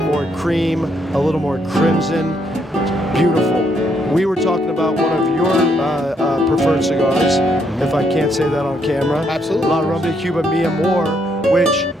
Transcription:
Already playing: nylon-string guitar A2 E3 C#4 F#4 G#4
0.13 nylon-string guitar F#2 A#4
1.13 nylon-string guitar F#3
1.73 nylon-string guitar G2 D3 G3 B3 D4 G4
1.94 nylon-string guitar G3 B3 D4 G4
2.14 nylon-string guitar G3 B3 D4 G4
2.55 muted nylon-string guitar stroke
2.74 nylon-string guitar G3 B3 D4 G4
3.14 nylon-string guitar G3 B3 D4 G4
3.35 nylon-string guitar B2 F#3 A3 D#4 F#4
3.55 nylon-string guitar A3 D#4 F#4
3.75 nylon-string guitar F#3 A3 D#4 F#4
4.16 muted nylon-string guitar stroke
4.36 nylon-string guitar A3 D#4 F#4
4.76 nylon-string guitar A3 D#4 F#4
4.96 nylon-string guitar E3 B3 E4 G4
5.18 nylon-string guitar B3 E4 G4
5.37 nylon-string guitar B3 E4 G4
5.44 nylon-string guitar E3 B3 E4 G4
5.49 nylon-string guitar E3 B3 E4 G4
5.53 nylon-string guitar E3 B3 E4 G4
5.58 nylon-string guitar E3 B3 E4 G4
5.98 muted nylon-string guitar stroke
6.17 nylon-string guitar E3 B3 E4 G4
6.38 nylon-string guitar B3 E4 G4
6.58 nylon-string guitar F#2 C#3 F#3 A#3 C#4 F#4
6.79 nylon-string guitar F#3 A#3 C#4 F#4
6.99 nylon-string guitar F#3 A#3 C#4 F#4
7.10 nylon-string guitar C#3 F#3 A#3 C#4 F#4
7.15 nylon-string guitar C#3 F#3 A#3 C#4 F#4
7.19 nylon-string guitar F#2 C#3 F#3 A#3 C#4 F#4
7.59 muted nylon-string guitar stroke
7.79 nylon-string guitar F#3 A#3 C#4 F#4
7.99 nylon-string guitar F#3 A#3 C#4 F#4
8.20 nylon-string guitar A2 A4
8.34 nylon-string guitar A4
8.41 nylon-string guitar G#4
8.82 nylon-string guitar A4
9.01 nylon-string guitar E3 B4
9.15 nylon-string guitar B4
9.22 nylon-string guitar A4
9.62 nylon-string guitar G4
9.82 nylon-string guitar G2
10.03 nylon-string guitar F#4
10.44 nylon-string guitar G4
10.63 nylon-string guitar G3 F#4
10.84 nylon-string guitar G4
11.05 nylon-string guitar B4
11.44 nylon-string guitar F#2 C#5
11.66 nylon-string guitar D5

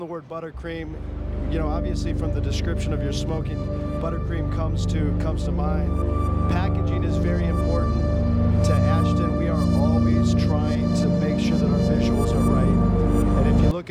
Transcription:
0.49 synth drone G1 D2, analog synth pad G2, synth texture D5
0.54 taiko
1.12 analog synth pad C3
2.97 analog synth pad F3
6.22 analog synth pad A#3

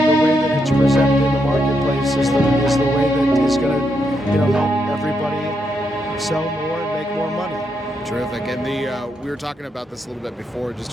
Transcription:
Already playing: harp G#2 B3 D#4 D#5, felt piano G#2 B3 D#4 D#5, violin section D#4
0.52 harp C#3
0.56 harp G#3
0.61 harp F4
0.65 violin section C#4, harp D#5
0.70 felt piano C#2
1.50 felt piano G#3 F4, violin section C#4
1.54 felt piano D#5
2.22 harp B2
2.26 harp B3
2.30 harp F#4
2.35 harp D#5
2.39 felt piano B1
3.31 felt piano B3 F#4 D#5
4.25 felt piano G#2, harp G#2, violin section G#3
4.33 felt piano G#3, harp G#3
4.40 felt piano B3, harp B3
4.47 harp G#4, felt piano G#4
4.54 felt piano D#5, harp D#5
4.61 harp G#5, felt piano G#5

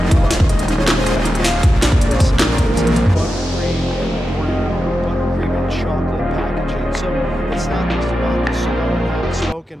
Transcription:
Already playing: detuned saw bass F1, analog synth pad D#4, soft synth lead D#5
0.11 detuned saw bass D#1, analog synth pad G#3 C#4, supersaw synth C#4 F4 G#4 C5 D#5, synth arpeggio sound D#4, soft synth lead F5, kick, closed hi-hat
0.21 synth arpeggio sound G#4
0.31 snare, closed hi-hat
0.40 synth arpeggio sound D#4, kick
0.49 synth arpeggio sound G#4, soft synth lead D#5, closed hi-hat
0.59 closed hi-hat
0.68 synth arpeggio sound D#4, closed hi-hat
0.78 synth arpeggio sound G#4, soft synth lead C#5
0.87 snare, closed hi-hat
0.97 synth arpeggio sound D#4, soft synth lead C5
1.06 detuned saw bass D#1, supersaw synth C#4 F4 G#4 C5 D#5, synth arpeggio sound G#4, closed hi-hat
1.16 detuned saw bass D#1, supersaw synth C#4 F4 G#4 C5 D#5
1.25 synth arpeggio sound D#4, closed hi-hat
1.35 synth arpeggio sound G#4, closed hi-hat
1.44 soft synth lead F5, snare, closed hi-hat
1.54 synth arpeggio sound D#4
1.63 detuned saw bass A#1, analog synth pad G#3 A#3 D4, supersaw synth C4 F4 G#4 A#4 D5, synth arpeggio sound G#4, kick, closed hi-hat
1.82 synth arpeggio sound D4, soft synth lead D5, snare, closed hi-hat
1.92 synth arpeggio sound G#4, kick
2.01 closed hi-hat
2.11 synth arpeggio sound D4, soft synth lead C5, closed hi-hat
2.20 synth arpeggio sound G#4, kick, closed hi-hat
2.39 synth arpeggio sound D4, soft synth lead A#4, snare, closed hi-hat
2.49 synth arpeggio sound G#4
2.58 detuned saw bass A#1, supersaw synth C4 F4 G#4 A#4 D5, synth arpeggio sound A#4, kick, closed hi-hat
2.68 detuned saw bass A#1, supersaw synth C4 F4 G#4 A#4 D5, synth arpeggio sound D4
2.77 synth arpeggio sound G#4, closed hi-hat, high tom
2.87 closed hi-hat, high tom
2.96 synth arpeggio sound C5, closed hi-hat
3.06 synth arpeggio sound A#4, mid tom
3.15 detuned saw bass F1, analog synth pad F3 G#3 D#4 G5, supersaw synth C4 F4 G4 G#4 D#5, synth arpeggio sound D#4, soft synth lead D#5, downlifter
3.25 synth arpeggio sound G4
3.34 snare
3.44 synth arpeggio sound D#4
3.53 synth arpeggio sound G4, soft synth lead C5
3.72 synth arpeggio sound D#4
3.82 synth arpeggio sound G4, soft synth lead C5
3.91 finger snap
4.01 synth arpeggio sound D#4, soft synth lead A#4
4.10 supersaw synth C4 F4 G4 G#4 D#5, synth arpeggio sound G4
4.20 supersaw synth C4 F4 G4 G#4 D#5
4.29 synth arpeggio sound D#4
4.39 synth arpeggio sound G4
4.48 soft synth lead D#5, snare
4.58 synth arpeggio sound D#4
4.67 supersaw synth C4 F4 G4 G#4 D#5, synth arpeggio sound G4
4.86 synth arpeggio sound D#4, soft synth lead C5, snare
4.96 synth arpeggio sound G4
5.15 synth arpeggio sound D#4, soft synth lead C5
5.24 synth arpeggio sound G4
5.43 synth arpeggio sound D#4, soft synth lead D#5, finger snap
5.53 synth arpeggio sound G4
5.62 supersaw synth C4 F4 G4 G#4 D#5
5.72 supersaw synth C4 F4 G4 G#4 D#5, synth arpeggio sound D#4
5.81 synth arpeggio sound G4
6.00 synth arpeggio sound D#4
6.10 synth arpeggio sound G4
6.19 detuned saw bass D#1, analog synth pad G#3 C#4, supersaw synth C#4 F4 G#4 C5 D#5, soft synth lead F5
6.29 synth arpeggio sound D#4
6.38 synth arpeggio sound G#4, snare
6.57 synth arpeggio sound D#4, soft synth lead D#5
6.67 synth arpeggio sound G#4
6.86 synth arpeggio sound D#4, soft synth lead C#5
6.95 synth arpeggio sound G#4, finger snap
7.04 soft synth lead C5
7.14 supersaw synth C#4 F4 G#4 C5 D#5, synth arpeggio sound D#4
7.24 supersaw synth C#4 F4 G#4 C5 D#5, synth arpeggio sound G#4
7.42 synth arpeggio sound D#4
7.52 synth arpeggio sound G#4, soft synth lead F5, snare
7.71 detuned saw bass A#1, analog synth pad A#3 D4, supersaw synth C4 F4 G#4 A#4 D5, synth arpeggio sound D4
7.80 synth arpeggio sound G#4
7.90 soft synth lead D5, snare
7.99 synth arpeggio sound D4
8.09 synth arpeggio sound G#4
8.18 soft synth lead C5
8.28 synth arpeggio sound D4
8.38 synth arpeggio sound G#4
8.47 soft synth lead A#4, finger snap
8.57 synth arpeggio sound D4
8.66 supersaw synth C4 F4 G#4 A#4 C5, synth arpeggio sound D4
8.85 synth arpeggio sound D5
9.04 synth arpeggio sound C5
9.22 detuned saw bass F1, analog synth pad F3 G#3 D#4, supersaw synth C4 F4 G4 G#4 D#5, synth arpeggio sound G4, soft synth lead D#5
9.42 synth arpeggio sound D#4, snare

